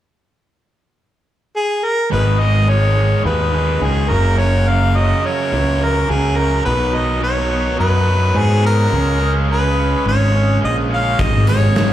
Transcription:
1.56 G#4
1.85 A#4
2.11 G#1 G#2 D#3 G#3 B3 D#4 G#4 B4
2.39 G#2 D#3 G#3 B3 D#4 G#4 D#5
2.67 G#2 D#3 G#3 B3 D#4 G#4 C#5
2.95 G#2 D#3 G#3 B3 D#4 G#4
3.25 D#2 G#2 D#3 G#3 B3 D#4 G#4 B4
3.52 G#2 D#3 G#3 B3 D#4 G#4
3.81 C#2 G#2 D#3 G#3 B3 D#4 G#4
4.08 F#1 F#2 C#3 F#3 C#4 F#4 A#4
4.37 F#2 C#3 F#3 C#4 F#4 A#4 C#5
4.67 F#2 C#3 F#3 C#4 F#4 A#4 F5
4.95 F#2 C#3 F#3 C#4 F#4 A#4 D#5
5.22 F#2 C#3 F#3 C#4 F#4 A#4 C#5
5.51 C#2 F#2 C#3 F#3 C#4 F#4 A#4
5.80 F#2 C#3 F#3 C#4 F#4 A#4
5.84 A#4
6.08 C#2 F#2 C#3 F#3 C#4 F#4 G#4 A#4
6.37 F#2 C#3 F#3 C#4 F#4 A#4
6.65 B1 B2 D#3 F#3 B3 D#4 B4
6.92 B2 D#3 F#3 B3 D#4 B4 D#5
7.21 B2 D#3 F#3 B3 D#4 B4 C#5
7.49 B2 D#3 F#3 B3 D#4 B4
7.79 F#2 B2 D#3 F#3 B3 D#4 B4
8.06 B2 D#3 F#3 B3 D#4 B4
8.34 G#2 B2 D#3 F#3 B3 D#4 B4
8.38 G#4
8.62 B2 D#3 F#3 B3 D#4 B4
8.66 A#4
8.91 C#2 C#3 G#3 C#4 F4 G#4
9.21 C#3 G#3 C#4 F4 G#4
9.49 C#3 G#3 C#4 F4 G#4 B4
9.77 C#3 G#3 C#4 F4 G#4
10.05 G#1 C#3 G#3 C#4 F4 G#4 C#5
10.33 C#3 G#3 C#4 F4 G#4
10.61 A#1 C#3 G#3 C#4 F4 G#4 D#5
10.89 C#3 G#3 C#4 F4 G#4
10.93 F5
11.18 G#1 G#2 D#3 G#3 B3 D#4 G#4 D#5, kick, closed hi-hat
11.46 G#2 D#3 G#3 B3 D#4 G#4 C#5, closed hi-hat
11.75 G#2 D#3 G#3 B3 D#4 G#4, snare, closed hi-hat

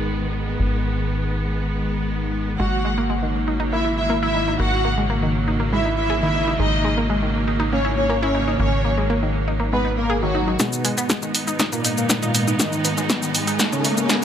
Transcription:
Already playing: G#1 G#2 D#3 G#3 B3
0.60 G#1
2.60 G#1 C#3 F#3 G#3 A#3 F#4 F#5
2.85 G#3
2.98 A#3
3.10 G#3
3.23 D#3
3.48 D#4
3.60 D#4
3.73 A#3 E4 E5
3.85 E4
3.98 E4 E5
4.10 A#3
4.23 E4 E5
4.35 D#4
4.48 D#4
4.60 G#1 A#3 F#4 F#5
4.85 A#3
4.98 G#3
5.10 A#3
5.23 D#3
5.48 D#4
5.60 A#3
5.72 G#3 E4 E5
5.85 D#4
5.97 E4 E5
6.10 G#4
6.22 D#3 E4 E5
6.35 D#4
6.48 D#4
6.60 G#1 G#3 D#4 D#5
6.85 G#3
6.98 A#3
7.10 G#3
7.23 D#3
7.48 D#4
7.60 D#4
7.72 A#3 C#4 C#5
7.85 E4
7.98 C#4 C#5
8.10 A#3
8.23 C#4 E4 C#5
8.35 D#4
8.48 D#4
8.60 G#1 A#3 C#4 C#5
8.85 A#3
8.98 G#3
9.10 A#3
9.23 D#3
9.48 D#4
9.60 A#3
9.73 G#3 B3 B4
9.85 D#4
9.98 A#3 A#4
10.10 G#4
10.22 D#3 F#3 F#4
10.35 D#4
10.48 D#4
10.60 G#2 B2 D#3 G#3 B3 D#4, kick, snare, riser, shaker
10.73 shaker
10.85 G#3, open hi-hat, shaker
10.98 B3, shaker
11.10 G#3, kick, snare, shaker
11.22 D#3, shaker
11.35 open hi-hat, shaker
11.47 D#4, shaker
11.60 D#4, kick, snare, shaker
11.72 A#2 A#3, shaker
11.85 D#4, open hi-hat, shaker
11.97 A#2 A#3, shaker
12.10 B3, kick, snare, shaker
12.22 A#2 A#3 D#4, shaker
12.35 D#4, open hi-hat, shaker
12.47 D#4, shaker
12.60 D#3 A#3 D#4, kick, snare, shaker
12.73 shaker
12.85 B3, open hi-hat, shaker
12.98 G#3, shaker
13.10 B3, kick, snare, shaker
13.22 D#3, shaker
13.35 open hi-hat, shaker
13.47 D#4, open hi-hat, shaker
13.59 A#3, kick, snare, shaker
13.72 C#3 G#3 C#4, shaker
13.85 D#4, open hi-hat, shaker
13.97 C#3 C#4, shaker
14.09 G#4, kick, snare, shaker

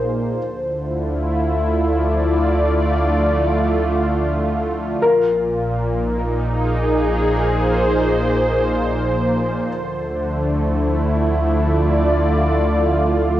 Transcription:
Already playing: A#1 A#2 F3 A#3 D#4 G#4 C5
0.35 D2 D3
0.58 E4 F4
0.64 A3
1.64 D5
5.02 A#1 A#2 A#4
5.27 A#3
5.88 D#4
6.42 G#4
7.12 C5
9.67 D2 D3
9.87 A3
10.39 E4
11.19 F4
11.29 D5

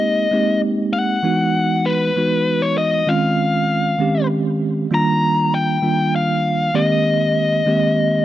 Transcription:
Already playing: G#3 A#3 C4 D#4 G4 D#5
0.31 G#3 A#3 C4 D#4 G4
0.93 F#5
1.23 E3 G#3 B3 D#4 F#4
1.86 B4
2.16 E3 G#3 B3 D#4 F#4
2.62 C#5
2.78 D#5
3.07 D#3 G#3 C4 C#4 F4 F5
3.99 D#3 G#3 C4 C#4 G4
4.91 D#3 G3 A#3 D4 F4 A#5
5.54 G5
5.82 D#3 G3 A#3 D4 F4
6.16 F5
6.74 D#3 G#3 A#3 C4 G4 D#5
7.66 D#3 G#3 A#3 C4 G4

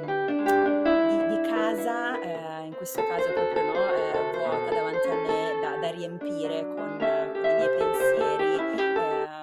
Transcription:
0.03 E3
0.08 G4
0.28 D4
0.39 G#3
0.46 G4
0.62 E3 D4
0.85 E4
0.98 D4
1.20 E3
1.56 B4
1.78 E3 E4
2.14 B4
2.35 D3
2.72 C4
2.94 D3 A4
3.18 C5
3.30 F#4
3.37 A4
3.51 D3
3.56 A4
3.75 C5
3.89 F#4
3.97 A4
4.10 C3
4.14 A4
4.34 C5
4.45 B2
4.52 A4
4.67 A2
4.72 A4
4.93 C5
5.04 C#4
5.12 A4
5.26 A2 A4
5.63 G4
5.84 E3
6.21 D4
6.44 F#3
6.77 G#3
7.00 A3 C#4 G4 A4 E5
7.35 G4
7.44 E5
7.58 A3 C5
7.80 A4
7.94 G4
8.00 C5
8.16 A3
8.21 A4
8.39 G4
8.53 C#4
8.58 E4
8.73 A3
8.78 G4
8.96 A4
9.11 G4

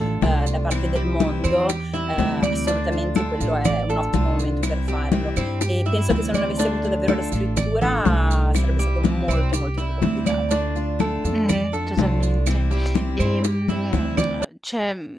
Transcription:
Already playing: A1 F4 A4
0.00 A3 D4
0.21 C2 D3 A3 D4 F4, high bongo, low bongo, high conga, maracas
0.47 high conga, maracas
0.71 C3 E3 G3 C4 E4, high bongo, high conga, claves, maracas
0.95 G3 C4 E4 G4, high conga, maracas
1.20 C3 E3 G3 C4 E4, high bongo, high conga, maracas
1.44 E2 G3 C4 E4, high bongo, high conga, claves, maracas
1.69 G4, muted steel-string acoustic guitar stroke, high bongo, high conga, maracas
1.93 G3 C4 E4, high bongo, high conga, maracas
2.18 D2 C3 E3 G3 C4 E4, high bongo, low bongo, high conga, maracas
2.43 D5, high bongo, high conga, claves, maracas
2.67 D3 A3 D4 F4, high bongo, high conga, maracas
2.91 A3 D4 F4, high conga, maracas
3.16 D3 A3 D4 F4 A4, high bongo, high conga, claves, maracas
3.40 A1 A3 D4 F4, high conga, maracas
3.65 D5, muted steel-string acoustic guitar stroke, high bongo, high conga, low conga, claves, maracas
3.89 A3 D4 F4 A4, high conga, maracas
4.13 C2 D3 A3 D4 F4, high bongo, low bongo, high conga, maracas
4.39 high conga, maracas
4.63 C3 E3 G3 C4 E4, high bongo, high conga, claves, maracas
4.88 G3 C4 E4 G4, high conga, maracas
5.12 C3 E3 G3 C4 E4, high bongo, high conga, maracas
5.36 G2 G3 C4 E4, high bongo, high conga, claves, maracas
5.61 G4, muted steel-string acoustic guitar stroke, high bongo, high conga, maracas
5.85 G3 C4 E4, high bongo, high conga, maracas
6.10 D2 C3 E3 G3 C4 E4, high bongo, low bongo, high conga, maracas
6.34 D5, high bongo, high conga, claves, maracas
6.59 D3 A3 D4 F4, high bongo, high conga, maracas
6.83 A3 D4 F4, high conga, maracas
7.08 D3 A3 D4 F4 A4, high bongo, high conga, claves, maracas
7.32 A1 A3 D4 F4, high conga, maracas
7.56 D5, muted steel-string acoustic guitar stroke, high bongo, high conga, low conga, claves, maracas
7.81 A3 D4 F4 A4, high conga, low conga, maracas
8.05 C2 D3 A3 D4 F4, high bongo, low bongo, high conga, maracas
8.31 high conga, maracas
8.55 C3 E3 G3 C4 E4, high bongo, high conga, claves, maracas
8.79 G3 C4 E4 G4, high conga, maracas
9.03 C3 E3 G3 C4 E4, high bongo, high conga, maracas
9.28 C2 G3 C4 E4, high bongo, high conga, claves, maracas
9.53 G4, muted steel-string acoustic guitar stroke, high bongo, high conga, maracas
9.77 G3 C4 E4, high bongo, high conga, maracas
10.02 D2 C3 E3 G3 C4 E4, high bongo, low bongo, high conga, maracas
10.26 D5, high bongo, high conga, claves, maracas
10.50 D3 A3 D4 F4, high bongo, high conga, maracas
10.75 A3 D4 F4, high conga, maracas
10.99 D3 A3 D4 F4 A4, high bongo, high conga, claves, maracas
11.24 F2 A3 D4 F4, high conga, maracas
11.49 D5, muted steel-string acoustic guitar stroke, high bongo, high conga, low conga, claves, maracas
11.72 A3 D4 F4 A4, high conga, maracas
11.97 C2 D3 A3 D4 F4, high bongo, low bongo, high conga, maracas
12.22 high conga, maracas
12.46 C3 E3 G3 C4 E4, high bongo, high conga, claves, maracas
12.70 G3 C4 E4 G4, high conga, maracas
12.94 C3 E3 G3 C4 E4, high bongo, high conga, maracas
13.19 G2 G3 C4 E4, high bongo, high conga, claves, maracas
13.44 G4, muted steel-string acoustic guitar stroke, high bongo, high conga, maracas
13.68 G3 C4 E4, high bongo, high conga, maracas
13.93 D2 C3 E3 G3 C4 E4, high bongo, low bongo, maracas
14.17 D5, high bongo, low conga, claves, maracas

